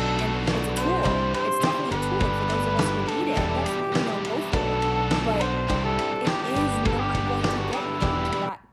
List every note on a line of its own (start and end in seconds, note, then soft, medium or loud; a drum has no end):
0.00 1.01 B1 loud
0.00 0.44 B2 medium
0.00 0.46 F#3 medium
0.00 0.17 A3 medium
0.00 0.33 B3 medium
0.00 0.33 D4 loud
0.00 0.38 D4 medium
0.00 1.02 D4 medium
0.00 0.30 F#4 loud
0.00 1.04 F#4 medium
0.00 0.38 A4 medium
0.00 0.42 A4 loud
0.00 1.04 A4 medium
0.00 0.38 B4 medium
0.00 1.04 B4 medium
0.17 0.45 A3 soft
0.17 0.46 D4 medium
0.17 0.46 F#4 medium
0.17 ride medium
0.31 0.46 B3 medium
0.31 0.48 D4 medium
0.31 0.48 F#4 medium
0.46 1.02 B2 medium
0.46 0.73 F#3 medium
0.46 1.04 A3 medium
0.46 0.74 B3 medium
0.46 0.95 D4 medium
0.46 0.76 D4 loud
0.46 0.77 F#4 loud
0.46 0.95 A4 medium
0.46 0.95 B4 medium
0.46 snare loud
0.46 ride loud
0.74 0.89 F#3 medium
0.74 0.89 B3 medium
0.74 0.90 D4 medium
0.74 0.89 F#4 medium
0.74 1.30 C5 loud
0.74 ride medium
0.90 muted overdriven electric guitar stroke soft
1.03 1.33 C2 loud
1.03 1.48 C3 loud
1.03 1.31 E3 medium
1.03 1.20 G3 loud
1.03 1.89 D4 medium
1.03 1.53 D4 medium
1.03 1.63 D4 medium
1.03 1.53 E4 medium
1.03 1.91 E4 medium
1.03 1.19 E4 loud
1.03 1.90 G4 medium
1.03 1.17 G4 loud
1.03 1.90 C5 medium
1.03 1.53 C5 medium
1.03 kick medium
1.03 ride loud
1.18 1.33 G3 medium
1.18 1.34 E4 medium
1.18 1.35 G4 medium
1.32 1.47 E3 medium
1.32 1.46 G3 medium
1.32 1.46 E4 medium
1.32 1.46 G4 medium
1.32 1.88 C5 loud
1.32 ride medium
1.47 muted overdriven electric guitar stroke soft
1.60 1.89 C3 medium
1.60 1.90 E3 medium
1.60 1.78 G3 medium
1.60 1.92 D4 medium
1.60 1.90 D4 medium
1.60 1.92 E4 medium
1.60 1.76 E4 loud
1.60 1.74 G4 loud
1.60 1.92 C5 medium
1.60 snare loud
1.60 ride loud
1.75 1.90 G3 medium
1.75 1.90 E4 medium
1.75 1.89 G4 medium
1.90 3.04 G1 loud
1.90 2.17 G2 loud
1.90 2.18 D3 loud
1.90 2.18 G3 loud
1.90 3.33 B3 medium
1.90 2.19 B3 loud
1.90 3.33 D4 medium
1.90 2.20 D4 loud
1.90 3.34 G4 medium
1.90 2.65 G4 medium
1.90 2.20 G4 loud
1.90 3.35 A4 medium
1.90 2.47 A4 medium
1.90 2.65 A4 medium
1.90 3.10 B4 loud
1.90 2.66 B4 medium
1.90 ride medium
2.18 2.76 G2 medium
2.18 2.77 D3 medium
2.18 2.65 G3 medium
2.18 2.64 B3 medium
2.18 2.64 D4 medium
2.18 2.62 G4 loud
2.18 kick loud
2.18 ride medium
2.48 2.77 B3 medium
2.48 2.78 D4 medium
2.48 2.78 A4 medium
2.48 ride medium
2.63 2.78 G3 medium
2.63 2.79 B3 medium
2.63 2.80 D4 medium
2.63 2.79 G4 medium
2.77 3.33 G2 medium
2.77 3.34 D3 medium
2.77 3.04 G3 medium
2.77 3.06 B3 medium
2.77 3.08 D4 medium
2.77 3.28 G4 medium
2.77 3.09 G4 loud
2.77 3.28 A4 medium
2.77 3.05 A4 medium
2.77 3.28 B4 loud
2.77 snare loud
2.77 ride loud
3.06 3.20 G3 medium
3.06 3.20 B3 medium
3.06 3.20 D4 medium
3.06 3.36 A4 medium
3.06 3.67 A4 loud
3.06 ride medium
3.10 3.20 G4 medium
3.21 muted overdriven electric guitar stroke medium
3.34 3.64 E1 loud
3.34 3.79 E2 loud
3.34 3.79 B2 loud
3.34 3.51 E3 loud
3.34 3.51 G3 loud
3.34 4.50 B3 medium
3.34 4.51 D4 medium
3.34 3.95 D4 medium
3.34 4.51 E4 medium
3.34 3.49 E4 loud
3.34 3.86 E4 medium
3.34 4.51 G4 medium
3.34 3.48 G4 loud
3.34 3.86 G4 medium
3.34 kick medium
3.34 ride medium
3.38 3.86 D5 medium
3.50 3.63 E3 medium
3.50 3.63 G3 medium
3.50 3.65 E4 medium
3.50 3.66 G4 medium
3.64 3.78 E3 medium
3.64 3.78 G3 medium
3.64 3.78 E4 medium
3.64 4.24 G4 medium
3.64 3.77 G4 medium
3.64 ride medium
3.79 muted overdriven electric guitar stroke medium
3.92 4.37 E2 medium
3.92 4.38 B2 medium
3.92 4.10 E3 loud
3.92 4.08 G3 medium
3.92 4.53 D4 medium
3.92 4.07 E4 medium
3.92 4.44 E4 medium
3.92 4.06 G4 loud
3.92 4.44 G4 medium
3.92 snare loud
3.92 ride loud
3.96 4.45 D5 medium
4.07 4.20 E3 medium
4.07 4.22 G3 medium
4.07 4.23 E4 medium
4.07 4.24 G4 medium
4.22 4.50 E3 medium
4.22 4.51 G3 medium
4.22 4.51 E4 medium
4.22 4.52 G4 medium
4.22 ride medium
4.50 5.65 B1 loud
4.50 5.08 B2 medium
4.50 5.09 F#3 loud
4.50 4.82 A3 loud
4.50 5.67 B3 medium
4.50 4.97 B3 loud
4.50 5.67 D4 medium
4.50 5.02 D4 medium
4.50 4.96 D4 medium
4.50 5.67 F#4 medium
4.50 4.94 F#4 loud
4.50 5.67 A4 medium
4.50 5.03 A4 medium
4.50 kick loud
4.50 ride loud
4.54 5.41 A4 loud
4.54 5.03 B4 medium
4.80 5.10 A3 soft
4.80 5.11 D4 medium
4.80 5.10 F#4 medium
4.80 ride medium
4.95 5.10 B3 medium
4.95 5.12 D4 medium
4.95 5.12 F#4 medium
5.09 5.66 B2 loud
5.09 5.37 F#3 medium
5.09 5.40 A3 medium
5.09 5.38 B3 medium
5.09 5.60 D4 medium
5.09 5.40 D4 medium
5.09 5.40 F#4 medium
5.09 5.61 A4 medium
5.09 5.61 D5 medium
5.09 snare loud
5.09 ride loud
5.38 5.53 F#3 medium
5.38 5.69 A3 soft
5.38 5.53 B3 medium
5.38 5.53 D4 medium
5.38 5.53 F#4 medium
5.38 5.84 C5 loud
5.38 ride medium
5.54 muted overdriven electric guitar stroke soft
5.67 5.97 C2 loud
5.67 6.12 C3 loud
5.67 5.95 E3 loud
5.67 5.84 G3 loud
5.67 6.55 C4 medium
5.67 6.54 D4 medium
5.67 6.18 D4 medium
5.67 6.28 D4 loud
5.67 6.55 E4 medium
5.67 6.18 E4 medium
5.67 5.82 E4 loud
5.67 6.54 G4 medium
5.67 5.80 G4 loud
5.67 6.18 C5 medium
5.67 kick medium
5.67 ride loud
5.81 5.96 G3 medium
5.81 5.97 E4 medium
5.81 5.98 G4 medium
5.81 6.30 A4 loud
5.96 6.11 E3 medium
5.96 6.11 G3 medium
5.96 6.10 E4 medium
5.96 6.11 G4 medium
5.96 ride medium
6.12 muted overdriven electric guitar stroke soft
6.25 6.53 C3 medium
6.25 6.54 E3 medium
6.25 6.41 G3 medium
6.25 6.57 D4 medium
6.25 6.55 D4 medium
6.25 6.39 E4 medium
6.25 6.56 E4 medium
6.25 6.38 G4 loud
6.25 6.57 C5 medium
6.25 snare loud
6.25 ride medium
6.29 6.42 G4 loud
6.39 6.53 G3 medium
6.39 6.54 E4 medium
6.39 6.53 G4 medium
6.43 6.88 G4 loud
6.53 7.68 G1 loud
6.53 6.81 G2 medium
6.53 6.82 D3 loud
6.53 6.83 G3 loud
6.53 7.99 B3 medium
6.53 6.83 B3 loud
6.53 7.99 D4 medium
6.53 6.84 D4 loud
6.53 7.99 G4 medium
6.53 6.85 G4 medium
6.53 7.30 G4 medium
6.53 7.12 A4 medium
6.53 7.99 A4 medium
6.53 7.30 A4 medium
6.53 7.30 B4 loud
6.53 ride medium
6.82 7.39 G2 medium
6.82 7.40 D3 medium
6.82 7.29 G3 medium
6.82 7.28 B3 loud
6.82 7.27 D4 medium
6.82 7.26 G4 loud
6.82 7.02 A4 loud
6.82 kick loud
6.82 ride loud
7.00 7.42 G4 loud
7.13 7.42 B3 soft
7.13 7.42 D4 medium
7.13 7.43 A4 medium
7.13 kick medium
7.13 ride medium
7.27 7.41 G3 medium
7.27 7.42 B3 medium
7.27 7.42 D4 medium
7.27 7.43 G4 medium
7.41 7.98 G2 medium
7.41 7.99 D3 medium
7.41 7.69 G3 medium
7.41 7.70 B3 medium
7.41 7.71 D4 loud
7.41 7.59 G4 medium
7.41 7.92 G4 medium
7.41 7.72 G4 loud
7.41 7.93 A4 medium
7.41 7.69 A4 medium
7.41 7.93 B4 medium
7.41 snare loud
7.41 ride medium
7.57 7.72 F#4 medium
7.70 7.85 G3 medium
7.70 7.84 B3 medium
7.70 7.84 D4 medium
7.70 8.49 E4 medium
7.70 7.84 G4 medium
7.70 8.00 A4 soft
7.70 ride medium
7.85 muted overdriven electric guitar stroke medium
8.00 8.29 E1 loud
8.00 8.44 E2 loud
8.00 8.45 B2 medium
8.00 8.17 E3 medium
8.00 8.15 G3 loud
8.00 8.49 B3 medium
8.00 8.14 B3 medium
8.00 8.49 D4 medium
8.00 8.49 E4 medium
8.00 8.49 G4 medium
8.00 8.13 G4 loud
8.00 8.49 D5 medium
8.00 kick medium
8.00 ride medium
8.15 8.27 E3 medium
8.15 8.28 G3 medium
8.15 8.29 B3 medium
8.15 8.31 G4 medium
8.28 8.43 E3 medium
8.28 8.43 G3 medium
8.28 8.43 B3 medium
8.28 8.42 G4 medium
8.32 ride medium
8.43 muted overdriven electric guitar stroke medium